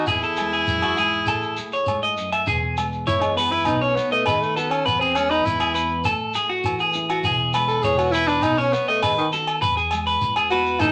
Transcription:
0.07 0.64 E2 medium
0.07 0.68 E2 medium
0.07 2.13 E4 loud
0.07 0.22 G#4 medium
0.07 2.14 G#4 medium
0.07 shekere medium
0.22 0.52 A4 medium
0.22 shekere soft
0.36 1.25 G#3 medium
0.36 low agogo medium
0.36 shekere medium
0.53 0.81 G#4 medium
0.53 shekere soft
0.67 1.23 E2 medium
0.67 0.97 F#2 medium
0.67 shekere medium
0.82 0.97 F#4 medium
0.82 low agogo medium
0.97 1.27 G#2 medium
0.97 1.26 G#4 medium
0.97 shekere medium
1.12 shekere soft
1.26 1.55 A1 medium
1.26 2.47 A2 medium
1.26 1.56 A4 medium
1.26 low agogo medium
1.26 shekere medium
1.42 shekere soft
1.57 2.44 A3 medium
1.57 shekere medium
1.72 2.01 C#5 medium
1.72 shekere soft
1.86 2.17 G#2 medium
1.86 low agogo medium
1.86 shekere medium
2.03 2.31 D#5 medium
2.03 shekere soft
2.17 2.47 F#2 medium
2.17 shekere medium
2.32 2.46 E5 medium
2.32 low agogo medium
2.32 shekere soft
2.47 3.03 E1 medium
2.47 3.67 E2 medium
2.47 2.76 G#4 medium
2.47 shekere medium
2.77 3.64 G#3 medium
2.77 low agogo medium
2.77 shekere medium
2.92 shekere soft
3.07 3.63 F#2 medium
3.07 3.63 E3 medium
3.07 3.23 E4 medium
3.07 3.35 C#5 medium
3.07 shekere medium
3.21 3.37 G#3 medium
3.21 low agogo medium
3.21 shekere soft
3.36 3.53 B3 medium
3.36 3.63 G#4 medium
3.36 3.51 B4 medium
3.36 shekere medium
3.51 3.67 E4 medium
3.51 3.80 B4 medium
3.65 3.94 B1 medium
3.65 4.26 B2 medium
3.65 3.96 B3 medium
3.65 3.83 D#4 medium
3.65 4.83 D#4 medium
3.65 muted nylon-string guitar stroke medium
3.65 low agogo medium
3.65 shekere medium
3.82 3.97 C#4 medium
3.82 4.10 C#5 medium
3.96 4.13 B3 medium
3.96 4.83 B3 medium
3.96 shekere medium
4.12 4.28 A3 medium
4.12 4.26 D#5 medium
4.26 4.82 D#3 medium
4.26 4.43 G#3 medium
4.26 4.55 B4 medium
4.26 low agogo medium
4.26 shekere medium
4.41 4.58 A3 medium
4.41 shekere soft
4.56 4.72 B3 medium
4.56 4.83 F#4 medium
4.56 4.85 A4 medium
4.56 shekere medium
4.71 4.88 C#4 medium
4.71 low agogo medium
4.71 shekere soft
4.86 6.05 E2 medium
4.86 5.42 E2 medium
4.86 5.01 B3 medium
4.86 5.00 B4 medium
4.86 shekere medium
5.00 5.17 C4 medium
5.00 5.29 G#4 medium
5.15 6.02 G#3 medium
5.15 5.32 C#4 medium
5.15 low agogo medium
5.15 shekere medium
5.30 5.47 D#4 medium
5.30 5.59 B4 medium
5.30 shekere soft
5.45 6.01 E2 medium
5.45 6.02 E3 medium
5.45 6.05 E4 medium
5.45 shekere medium
5.60 5.74 G#4 medium
5.60 low agogo medium
5.60 shekere soft
5.75 6.06 B3 medium
5.75 6.03 B4 medium
5.75 shekere medium
6.05 6.33 A1 medium
6.05 7.24 A2 medium
6.05 6.34 A4 medium
6.05 low agogo medium
6.05 shekere medium
6.34 7.21 A3 medium
6.34 6.49 G#4 medium
6.34 shekere medium
6.49 6.78 F#4 medium
6.64 7.21 E3 medium
6.64 low agogo medium
6.64 shekere medium
6.79 7.08 G#4 medium
6.79 shekere soft
6.93 9.33 E4 medium
6.93 shekere medium
7.09 7.24 F#4 medium
7.09 low agogo medium
7.09 shekere soft
7.24 7.80 E1 medium
7.24 8.43 E2 medium
7.24 7.53 G#4 medium
7.24 shekere medium
7.53 8.40 G#3 medium
7.53 7.83 B4 medium
7.53 low agogo medium
7.53 shekere medium
7.68 7.84 A4 medium
7.68 shekere soft
7.82 8.40 E1 medium
7.82 8.40 E3 medium
7.82 7.99 G#4 medium
7.82 8.12 C#5 medium
7.82 shekere medium
7.98 8.13 F#4 medium
7.98 low agogo medium
7.98 shekere soft
8.12 8.73 B3 medium
8.12 8.29 E4 loud
8.12 8.28 B4 medium
8.12 shekere medium
8.28 8.44 D4 medium
8.28 8.57 B4 medium
8.28 shekere soft
8.42 8.71 B1 medium
8.42 9.03 B2 medium
8.42 8.59 D#4 medium
8.42 low agogo medium
8.42 shekere medium
8.58 8.75 C#4 medium
8.58 8.87 C#5 medium
8.73 8.90 B3 medium
8.73 9.59 B3 medium
8.73 shekere medium
8.88 9.05 A3 medium
8.88 9.02 D#5 medium
9.03 9.59 D#3 medium
9.03 9.17 G#3 medium
9.03 9.31 B4 medium
9.03 low agogo medium
9.03 shekere medium
9.18 9.27 D#3 medium
9.18 shekere soft
9.32 9.59 F#4 medium
9.32 9.61 A4 medium
9.32 shekere medium
9.47 low agogo medium
9.47 shekere soft
9.61 10.17 E2 medium
9.61 9.76 B4 medium
9.61 muted nylon-string guitar stroke medium
9.61 shekere medium
9.77 10.05 G#4 medium
9.77 shekere soft
9.91 10.77 G#3 medium
9.91 low agogo medium
9.91 shekere medium
10.07 10.35 B4 medium
10.07 shekere soft
10.21 10.77 E2 medium
10.21 10.77 E3 medium
10.21 shekere medium
10.36 10.50 G#4 medium
10.36 low agogo medium
10.36 shekere soft
10.51 10.81 B3 medium
10.51 10.81 F#4 medium
10.51 10.80 B4 medium
10.66 shekere soft
10.79 10.92 A1 loud
10.79 10.92 A2 medium
10.79 10.92 E3 medium
10.79 10.92 A3 medium
10.79 10.92 D#4 medium
10.79 10.92 A4 medium
10.79 low agogo medium
10.79 shekere loud
10.84 10.92 C#4 medium

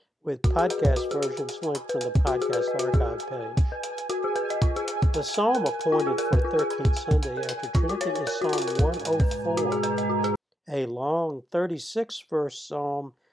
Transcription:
0.44 0.54 F#4 medium
0.44 10.36 G#5 medium
0.44 kick medium
0.44 closed hi-hat medium
0.59 0.66 G#4 medium
0.59 closed hi-hat soft
0.70 0.76 B4 medium
0.70 closed hi-hat medium
0.85 0.90 D#5 medium
0.85 kick loud
0.85 closed hi-hat soft
0.96 1.10 F#4 medium
0.96 closed hi-hat medium
1.11 1.16 G#4 medium
1.11 closed hi-hat soft
1.23 closed hi-hat medium
1.37 closed hi-hat soft
1.49 closed hi-hat medium
1.63 closed hi-hat soft
1.75 closed hi-hat medium
1.89 1.97 B4 medium
1.89 closed hi-hat soft
2.01 closed hi-hat medium
2.15 kick loud
2.15 closed hi-hat soft
2.27 2.36 F#4 loud
2.27 closed hi-hat medium
2.41 2.49 G#4 loud
2.41 closed hi-hat soft
2.53 2.59 B4 medium
2.53 closed hi-hat medium
2.68 2.72 D#5 medium
2.79 2.93 F#4 medium
2.79 closed hi-hat medium
2.94 2.98 G#4 medium
2.94 kick loud
2.94 closed hi-hat soft
3.20 closed hi-hat soft
3.57 kick loud
3.57 closed hi-hat medium
3.72 3.80 B4 medium
3.83 closed hi-hat medium
3.98 closed hi-hat soft
4.09 4.19 F#4 loud
4.09 closed hi-hat medium
4.24 4.32 G#4 medium
4.36 4.41 B4 loud
4.36 closed hi-hat soft
4.50 4.55 D#5 medium
4.50 closed hi-hat soft
4.62 4.76 F4 medium
4.62 kick medium
4.62 closed hi-hat medium
4.76 4.81 G#4 loud
4.76 closed hi-hat soft
4.88 closed hi-hat medium
5.02 kick loud
5.02 closed hi-hat soft
5.14 closed hi-hat medium
5.29 closed hi-hat soft
5.34 closed hi-hat medium
5.55 5.62 A#4 medium
5.55 closed hi-hat soft
5.66 closed hi-hat medium
5.81 closed hi-hat soft
5.92 6.02 F4 medium
6.00 closed hi-hat soft
6.07 6.14 G#4 medium
6.18 6.24 A#4 medium
6.18 closed hi-hat medium
6.33 6.37 B4 medium
6.33 kick loud
6.33 closed hi-hat soft
6.44 6.58 F4 medium
6.59 6.64 G#4 medium
6.59 closed hi-hat soft
6.70 closed hi-hat medium
6.85 kick medium
6.85 closed hi-hat soft
6.97 closed hi-hat medium
7.11 kick loud
7.11 closed hi-hat soft
7.23 closed hi-hat medium
7.37 7.45 A#4 medium
7.43 closed hi-hat soft
7.49 closed hi-hat medium
7.63 closed hi-hat soft
7.75 7.84 F4 medium
7.75 kick loud
7.75 closed hi-hat medium
7.89 7.97 F#4 loud
7.89 closed hi-hat soft
8.01 8.14 C#5 medium
8.01 closed hi-hat medium
8.15 8.20 C#5 medium
8.15 closed hi-hat soft
8.27 8.37 A#4 loud
8.27 closed hi-hat medium
8.41 8.52 F#4 medium
8.41 closed hi-hat soft
8.44 closed hi-hat soft
8.49 8.63 F4 medium
8.49 closed hi-hat soft
8.53 closed hi-hat medium
8.58 closed hi-hat medium
8.62 closed hi-hat medium
8.68 8.75 A#4 medium
8.68 closed hi-hat soft
8.70 closed hi-hat soft
8.75 10.36 G#2 medium
8.75 10.36 B2 medium
8.75 10.36 G#3 medium
8.75 10.36 F#4 medium
8.75 10.36 A#5 medium
8.75 kick medium
8.75 closed hi-hat soft
8.79 closed hi-hat medium
8.94 closed hi-hat soft
8.99 closed hi-hat soft
9.05 closed hi-hat medium
9.13 closed hi-hat soft
9.20 9.27 B4 medium
9.20 kick loud
9.20 closed hi-hat soft
9.31 closed hi-hat medium
9.57 9.67 F#4 loud
9.57 closed hi-hat medium
9.72 9.79 G#4 medium
9.72 closed hi-hat soft
9.83 9.89 B4 medium
9.83 closed hi-hat medium
9.98 10.03 D#5 medium
9.98 closed hi-hat soft
10.09 10.23 F#4 medium
10.24 10.29 G#4 loud
10.24 closed hi-hat soft

